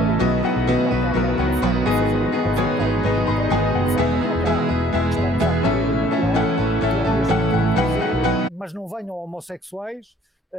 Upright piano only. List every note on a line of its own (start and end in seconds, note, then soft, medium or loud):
0.00 0.22 A2 medium
0.00 0.22 C#4 medium
0.00 0.22 A4 medium
0.00 0.21 D#5 medium
0.00 0.22 E5 loud
0.19 0.87 B2 medium
0.19 0.38 B3 medium
0.19 0.38 F#4 medium
0.19 0.38 D#5 loud
0.43 0.62 B3 medium
0.43 0.62 F#4 medium
0.43 0.62 F#5 medium
0.67 1.04 B3 medium
0.67 1.04 F#4 medium
0.67 1.05 D#5 medium
1.14 1.51 B3 medium
1.14 1.51 F#4 medium
1.14 1.52 A#4 medium
1.39 1.61 C#5 medium
1.39 1.61 F#5 medium
1.63 2.08 F#5 medium
1.63 2.07 B5 medium
1.85 2.53 G#2 medium
1.85 2.23 B3 medium
1.85 2.24 G#4 medium
1.85 2.24 D#5 loud
2.33 2.51 B3 medium
2.33 2.51 G#4 medium
2.33 2.52 D#5 medium
2.56 2.93 B3 medium
2.56 2.93 G#4 medium
2.56 2.94 C#5 medium
3.03 3.40 B3 medium
3.03 3.40 G#4 medium
3.03 3.41 D#5 medium
3.28 3.50 B5 medium
3.51 3.87 B3 medium
3.51 3.88 G#4 medium
3.51 3.88 D#5 medium
3.51 3.73 G#5 medium
3.75 3.97 F#5 medium
3.98 4.65 E3 medium
3.98 4.16 B3 medium
3.98 4.17 G#4 medium
3.98 4.17 E5 loud
4.21 4.40 B3 medium
4.21 4.40 G#4 medium
4.21 4.41 E5 medium
4.45 4.82 B3 medium
4.45 4.82 G#4 medium
4.45 4.83 E5 medium
4.92 5.29 B3 medium
4.92 5.29 G#4 medium
4.92 5.30 E5 medium
5.40 5.64 B3 medium
5.40 5.64 G#4 medium
5.40 5.64 E5 medium
5.63 6.31 A2 medium
5.63 6.01 C#4 medium
5.63 6.02 A4 medium
5.63 6.02 E5 loud
6.11 6.29 C#4 medium
6.11 6.30 A4 medium
6.11 6.30 E5 medium
6.34 6.71 C#4 medium
6.34 6.71 A4 medium
6.34 6.72 F#5 medium
6.82 7.18 C#4 medium
6.82 7.19 A4 medium
6.82 7.19 E5 medium
7.07 7.28 A5 medium
7.29 7.65 C#4 medium
7.29 7.66 A4 medium
7.29 7.52 F#5 medium
7.29 7.52 G#5 medium
7.54 7.75 F#5 medium
7.76 8.44 B2 medium
7.76 7.95 D#4 medium
7.76 7.95 B4 loud
7.76 7.96 F#5 loud
8.00 8.18 D#4 medium
8.00 8.19 B4 medium
8.00 8.19 F#5 medium
8.23 8.49 D#4 medium
8.23 8.49 B4 medium
8.23 8.49 F#5 medium